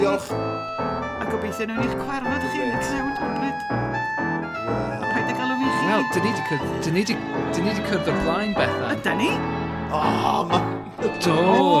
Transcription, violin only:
5.61 5.89 C6 medium
5.87 6.00 B5 medium
5.98 6.10 C6 medium
6.11 6.37 C6 medium
6.35 6.48 G5 medium
6.47 6.63 B5 medium
6.61 7.09 A5 medium
7.09 7.49 A4 medium
7.47 7.86 E5 medium
7.84 8.11 D5 medium
8.09 8.59 E5 medium
8.57 8.85 D5 medium
8.83 9.07 C#5 medium
9.07 9.34 B4 medium
9.32 9.79 A4 medium
11.01 11.61 A5 loud

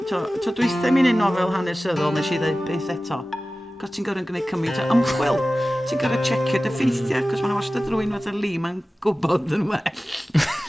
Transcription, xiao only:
0.02 0.13 A4 medium
0.11 0.21 G4 medium
0.19 0.29 A4 medium
0.28 0.37 G4 medium
0.36 0.44 A4 medium
0.42 0.55 G4 medium
0.55 0.63 G4 medium
0.61 1.30 F4 medium
1.29 1.37 A4 medium
1.35 1.44 C5 medium
1.42 1.70 A4 medium
1.96 2.94 G4 medium
4.36 4.50 A4 medium
4.54 4.74 A4 medium
4.72 5.24 C5 medium
5.23 5.39 D5 loud
5.38 5.90 C5 medium
5.89 6.08 D5 medium
6.07 6.71 C5 medium
6.70 6.78 A4 soft
6.76 8.48 G4 medium

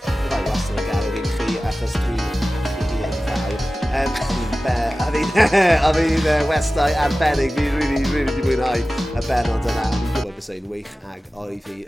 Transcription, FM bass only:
0.07 0.40 F#1 loud
0.46 0.87 F#1 loud
0.93 0.99 F#2 loud
1.63 1.73 E1 loud
1.72 1.91 B1 loud
1.95 2.27 B1 loud
2.33 2.74 B1 medium
2.80 3.05 F#1 loud
3.04 3.56 B1 medium
3.59 3.70 E1 medium
3.82 4.15 E1 loud
4.21 4.62 E1 medium
4.68 4.74 E2 loud
5.38 5.44 E2 loud
5.70 6.02 C#2 loud
6.09 6.49 C#2 medium
6.55 6.80 G#1 loud
6.79 7.31 C#2 medium
7.34 7.45 G#1 medium
7.57 7.90 F#1 loud
7.96 8.37 F#1 medium
8.43 8.49 F#2 loud
9.13 9.23 E1 loud
9.21 9.41 B1 loud
9.45 9.77 B1 loud
9.84 10.24 B1 medium

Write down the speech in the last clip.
Byddai wastad yn garw hi'n chi, achos dwi'n parchu hi yn fawr. Um, a fi'n be... A fi'n uh, westau arbennig. Fi'n really, really di mwynhau y benod yna. O'n i'n gwybod beth o'n wych ag oedd hi.